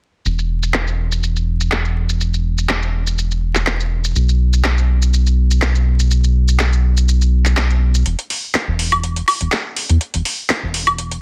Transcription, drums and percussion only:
0.26 shaker soft
0.39 shaker soft
0.63 shaker medium
0.74 clap loud
0.74 shaker soft
0.87 shaker soft
1.12 shaker medium
1.23 shaker soft
1.36 shaker soft
1.61 shaker medium
1.71 clap loud
1.71 shaker soft
1.85 shaker soft
2.09 shaker medium
2.21 shaker soft
2.34 shaker soft
2.58 shaker medium
2.69 clap loud
2.69 shaker soft
2.82 shaker soft
3.07 shaker medium
3.18 shaker soft
3.31 shaker soft
3.55 clap soft
3.55 shaker medium
3.67 clap loud
3.67 shaker soft
3.80 shaker soft
4.04 shaker medium
4.16 shaker soft
4.29 shaker soft
4.53 shaker medium
4.64 clap loud
4.64 shaker soft
4.78 shaker soft
5.02 shaker medium
5.14 shaker soft
5.27 shaker soft
5.51 shaker medium
5.62 clap loud
5.62 shaker soft
5.75 shaker soft
6.00 shaker medium
6.11 shaker soft
6.24 shaker soft
6.48 shaker medium
6.59 clap loud
6.59 shaker medium
6.73 shaker soft
6.97 shaker medium
7.09 shaker soft
7.22 shaker soft
7.45 clap soft
7.45 shaker medium
7.57 clap loud
7.57 shaker soft
7.70 shaker soft
7.95 shaker medium
8.06 closed hi-hat medium
8.19 closed hi-hat medium
8.30 open hi-hat loud
8.54 clap loud
8.54 closed hi-hat medium
8.79 open hi-hat medium
8.92 closed hi-hat medium
8.92 high woodblock medium
9.03 closed hi-hat medium
9.16 closed hi-hat soft
9.28 open hi-hat loud
9.28 high woodblock medium
9.41 closed hi-hat medium
9.52 clap loud
9.52 closed hi-hat medium
9.77 open hi-hat loud
9.89 closed hi-hat medium
10.01 closed hi-hat medium
10.14 closed hi-hat medium
10.25 open hi-hat loud
10.49 clap loud
10.49 closed hi-hat medium
10.74 open hi-hat loud
10.87 closed hi-hat soft
10.87 high woodblock medium
10.98 closed hi-hat medium
11.11 closed hi-hat soft

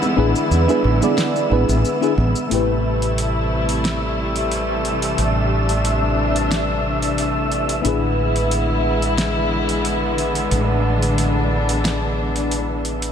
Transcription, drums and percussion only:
0.02 high bongo medium
0.02 high conga medium
0.02 shaker soft
0.36 shaker medium
0.51 high bongo medium
0.51 high conga medium
0.51 shaker medium
0.69 low conga medium
0.69 shaker soft
0.84 high bongo medium
1.02 high conga medium
1.02 low conga medium
1.02 shaker medium
1.18 snare medium
1.18 shaker soft
1.34 high bongo medium
1.34 shaker soft
1.51 high conga medium
1.69 high bongo medium
1.69 shaker medium
1.85 shaker soft
2.03 shaker soft
2.18 high bongo soft
2.18 high conga medium
2.36 shaker medium
2.51 open hi-hat soft
3.02 open hi-hat soft
3.18 open hi-hat soft
3.69 open hi-hat soft
3.85 snare medium
3.85 open hi-hat soft
4.36 open hi-hat soft
4.51 open hi-hat soft
4.85 open hi-hat soft
5.02 open hi-hat soft
5.18 open hi-hat soft
5.69 open hi-hat soft
5.85 open hi-hat soft
6.36 open hi-hat soft
6.51 snare medium
6.51 open hi-hat medium
7.02 open hi-hat soft
7.18 open hi-hat soft
7.52 open hi-hat soft
7.69 open hi-hat soft
7.85 open hi-hat soft
8.36 open hi-hat soft
8.51 open hi-hat soft
9.02 open hi-hat soft
9.18 snare medium
9.18 open hi-hat soft
9.69 open hi-hat soft
9.85 open hi-hat soft
10.18 open hi-hat soft
10.35 open hi-hat soft
10.51 open hi-hat soft
11.02 open hi-hat soft
11.18 open hi-hat soft
11.69 open hi-hat soft
11.85 snare medium
11.85 open hi-hat soft
12.36 open hi-hat soft
12.51 open hi-hat soft
12.85 open hi-hat soft
13.02 open hi-hat soft

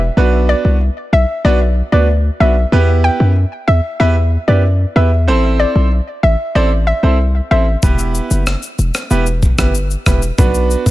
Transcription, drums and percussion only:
7.83 kick loud
7.83 shaker medium
7.99 shaker medium
8.15 shaker medium
8.31 shaker medium
8.47 cross-stick medium
8.47 shaker medium
8.63 shaker medium
8.79 shaker soft
8.95 cross-stick medium
8.95 shaker medium
9.11 shaker medium
9.27 shaker medium
9.43 kick medium
9.43 shaker soft
9.58 kick medium
9.58 cross-stick medium
9.58 shaker medium
9.75 shaker medium
9.91 shaker soft
10.06 kick medium
10.06 cross-stick medium
10.06 shaker medium
10.22 shaker medium
10.38 kick loud
10.38 shaker medium
10.54 shaker medium
10.71 shaker medium
10.86 kick medium
10.86 shaker medium

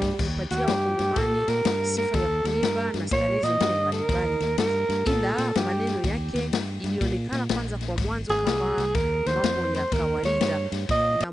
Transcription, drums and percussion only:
0.02 kick medium
0.02 snare soft
0.02 ride medium
0.19 kick loud
0.19 snare soft
0.19 crash medium
0.50 snare soft
0.50 ride medium
0.67 snare loud
0.67 ride medium
0.99 snare soft
0.99 ride medium
1.16 kick loud
1.16 snare soft
1.16 ride medium
1.48 snare soft
1.48 ride medium
1.65 snare loud
1.65 ride medium
1.97 snare soft
1.97 ride medium
2.14 kick loud
2.14 snare soft
2.14 ride medium
2.45 snare soft
2.45 ride medium
2.63 snare loud
2.63 ride medium
2.94 snare soft
2.94 ride medium
3.11 kick loud
3.11 snare soft
3.11 ride medium
3.43 snare soft
3.43 ride medium
3.60 snare loud
3.60 ride medium
3.92 snare soft
3.92 ride medium
4.09 kick loud
4.09 snare soft
4.09 ride medium
4.40 snare soft
4.40 ride soft
4.58 snare loud
4.58 ride medium
4.89 snare soft
4.89 ride medium
5.06 kick loud
5.06 snare soft
5.06 ride medium
5.38 snare soft
5.38 ride medium
5.55 snare loud
5.55 ride medium
5.87 snare soft
5.87 ride medium
6.04 kick loud
6.04 snare soft
6.04 ride medium
6.36 snare soft
6.36 ride medium
6.53 snare medium
6.53 ride medium
6.84 snare soft
6.84 ride medium
7.01 kick medium
7.01 snare soft
7.01 ride medium
7.32 snare soft
7.32 ride medium
7.49 snare loud
7.49 ride medium
7.81 snare soft
7.81 ride medium
7.98 kick loud
7.98 snare soft
7.98 ride medium
8.29 snare soft
8.29 ride soft
8.46 snare medium
8.46 ride medium
8.78 snare soft
8.78 ride medium
8.95 kick loud
8.95 snare soft
8.95 ride medium
9.26 snare soft
9.26 ride medium
9.44 snare loud
9.44 ride medium
9.74 snare soft
9.74 ride medium
9.92 kick loud
9.92 snare soft
9.92 ride medium
10.23 snare soft
10.23 ride medium
10.41 snare loud
10.41 ride medium
10.72 snare soft
10.72 ride medium
10.89 kick medium
10.89 snare soft
10.89 ride medium
11.20 snare soft
11.20 ride medium

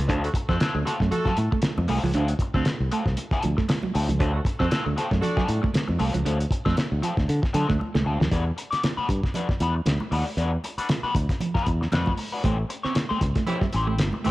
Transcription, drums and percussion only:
0.09 kick loud
0.09 closed hi-hat medium
0.24 closed hi-hat medium
0.34 kick medium
0.34 closed hi-hat medium
0.49 kick medium
0.49 snare soft
0.60 snare loud
0.60 closed hi-hat medium
0.60 high conga medium
0.87 snare soft
0.87 closed hi-hat medium
1.00 kick medium
1.00 snare soft
1.12 closed hi-hat medium
1.12 muted conga soft
1.12 low conga medium
1.26 kick medium
1.26 snare soft
1.37 closed hi-hat medium
1.37 muted conga medium
1.52 kick medium
1.62 snare loud
1.62 closed hi-hat medium
1.62 high conga medium
1.78 high conga medium
1.88 open hi-hat medium
2.04 high conga medium
2.14 closed hi-hat medium
2.28 closed hi-hat soft
2.39 kick medium
2.39 closed hi-hat medium
2.39 muted conga soft
2.54 kick medium
2.65 snare loud
2.65 closed hi-hat medium
2.65 high conga medium
2.91 closed hi-hat medium
3.06 kick medium
3.06 snare soft
3.17 closed hi-hat medium
3.17 muted conga soft
3.31 kick medium
3.31 snare soft
3.42 closed hi-hat medium
3.42 muted conga soft
3.58 kick medium
3.58 snare soft
3.69 snare loud
3.69 closed hi-hat medium
3.69 high conga medium
3.83 high conga medium
3.95 open hi-hat medium
4.08 closed hi-hat medium
4.08 high conga medium
4.20 kick medium
4.20 closed hi-hat medium
4.45 kick medium
4.45 closed hi-hat medium
4.60 kick medium
4.60 snare soft
4.71 snare loud
4.71 closed hi-hat medium
4.71 high conga medium
4.98 snare soft
4.98 closed hi-hat medium
5.11 kick medium
5.11 snare soft
5.22 closed hi-hat medium
5.22 muted conga medium
5.22 low conga medium
5.37 kick medium
5.37 snare soft
5.48 closed hi-hat medium
5.48 muted conga medium
5.64 kick medium
5.74 snare loud
5.74 closed hi-hat medium
5.74 high conga medium
5.88 high conga medium
5.99 open hi-hat medium
6.14 closed hi-hat medium
6.14 high conga medium
6.26 closed hi-hat medium
6.40 closed hi-hat soft
6.51 kick medium
6.51 closed hi-hat medium
6.66 kick medium
6.66 snare soft
6.77 snare loud
6.77 closed hi-hat medium
6.77 high conga medium
7.03 closed hi-hat medium
7.17 kick medium
7.17 snare soft
7.29 closed hi-hat medium
7.29 muted conga medium
7.43 kick loud
7.43 snare soft
7.54 closed hi-hat medium
7.54 muted conga medium
7.70 kick medium
7.70 snare soft
7.81 high conga medium
7.95 snare medium
7.95 high conga medium
8.21 snare medium
8.32 kick loud
8.32 closed hi-hat medium
8.58 closed hi-hat medium
8.72 snare soft
8.72 closed hi-hat medium
8.83 snare loud
8.83 closed hi-hat medium
8.83 high conga medium
9.09 kick loud
9.09 closed hi-hat medium
9.23 kick medium
9.23 snare soft
9.34 closed hi-hat medium
9.34 muted conga soft
9.34 low conga medium
9.49 kick medium
9.49 snare soft
9.60 closed hi-hat medium
9.60 muted conga medium
9.86 snare loud
9.86 closed hi-hat medium
9.86 high conga medium
10.00 high conga medium
10.12 open hi-hat medium
10.38 closed hi-hat medium
10.64 closed hi-hat medium
10.64 muted conga soft
10.78 closed hi-hat medium
10.89 snare loud
10.89 closed hi-hat medium
10.89 high conga medium
11.15 kick loud
11.15 closed hi-hat medium
11.29 kick medium
11.29 snare soft
11.29 closed hi-hat soft
11.41 closed hi-hat medium
11.41 muted conga medium
11.41 low conga medium
11.55 kick medium
11.55 snare soft
11.66 kick medium
11.66 closed hi-hat medium
11.66 muted conga medium
11.82 snare soft
11.92 snare loud
11.92 closed hi-hat medium
11.92 high conga medium
12.06 kick medium
12.06 high conga medium
12.18 open hi-hat medium
12.44 kick loud
12.44 closed hi-hat medium
12.70 closed hi-hat medium
12.85 snare soft
12.95 snare loud
12.95 closed hi-hat medium
12.95 high conga medium
13.21 kick loud
13.21 snare soft
13.21 closed hi-hat medium
13.35 kick medium
13.35 snare soft
13.35 closed hi-hat soft
13.47 closed hi-hat medium
13.47 muted conga soft
13.47 low conga medium
13.61 kick medium
13.61 snare soft
13.72 closed hi-hat medium
13.72 muted conga medium
13.98 snare loud
13.98 closed hi-hat medium
13.98 high conga medium
14.13 high conga medium
14.24 open hi-hat medium

